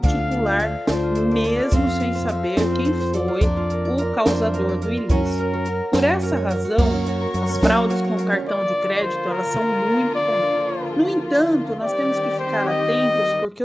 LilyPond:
<<
  \new Staff \with { instrumentName = "Trumpet" } { \time 6/8 \key bes \major \tempo 4. = 71 f''4 f''8 c''4 d''8 | f''4 f''8 c''4 d''8 | d''4 d''8 c''4 r8 | bes'2 r4 |
r2. | d''4 c''8 bes'4. | d''4. r4. | d''4 c''8 ees''4. | }
  \new Staff \with { instrumentName = "Nylon-string guitar" } { \time 6/8 \key bes \major d'16 f'16 a'16 d''16 a'8 d'16 f'16 a'16 d''16 a'16 f'16 | c'16 f'16 a'16 c''16 a'8 c'16 f'16 a'16 c''16 a'16 f'16 | d'16 f'16 bes'16 d''16 bes'8 d'16 f'16 bes'16 d''16 bes'16 f'16 | des'16 ges'16 bes'16 des''16 bes'8 des'16 ges'16 bes'16 des''16 bes'16 ges'16 |
bes16 des'16 ges'16 bes'8 des'16 bes16 des'16 ges'16 bes'8 des'16 | r2. | r2. | r2. | }
  \new Staff \with { instrumentName = "String section" } { \time 6/8 \key bes \major r2. | r2. | r2. | r2. |
<bes' des'' ges'' des'''>2. | <d f bes f'>2.~ | <d f bes f'>2. | <ees g c' g'>2. | }
  \new Staff \with { instrumentName = "Steel-string acoustic guitar" } { \time 6/8 \key bes \major <d f d' f' a'>4 <f d' f' a'>8 <d f d' f' a'>4 <d' f' a'>8 | <f c' f' a'>4 <f c' f' a'>8 <f c' f' a'>4 <c' f' a'>8 | <f bes d' bes'>4 <f bes d' bes'>8 <f bes d' bes'>4 <bes d' bes'>8 | <ges des' ges' bes'>4 <ges des' ges' bes'>8 <ges des' ges' bes'>4 <des' ges' bes'>8 |
<ges des' ges' bes'>8 <des' ges' bes'>8 <ges des' ges' bes'>8 <ges des' ges' bes'>8 <ges des' ges' bes'>8 <des' ges' bes'>8 | r2. | r2. | r2. | }
  \new Staff \with { instrumentName = "Fingered electric bass" } { \clef bass \time 6/8 \key bes \major d,4. d,4. | f,4. f,4. | f,4. f,4. | ges,4. ges,4. |
ges,4 ges,8 ges4. | r2. | r2. | r2. | }
  \new DrumStaff \with { instrumentName = "Drums" } \drummode { \time 6/8 <hh bd>8 hh8 hh8 <hh sn>8 hh8 hh8 | <hh bd>8 hh8 hh8 <hh sn>8 hh8 hh8 | <hh bd>8 hh8 hh8 <hh sn>8 hh8 hh8 | <hh bd>8 hh8 hh8 <hh sn>8 hh8 hh8 |
<cymc bd>8 hh8 hh8 <hh bd sn>8 hh8 hh8 | r4. r4. | r4. r4. | r4. r4. | }
>>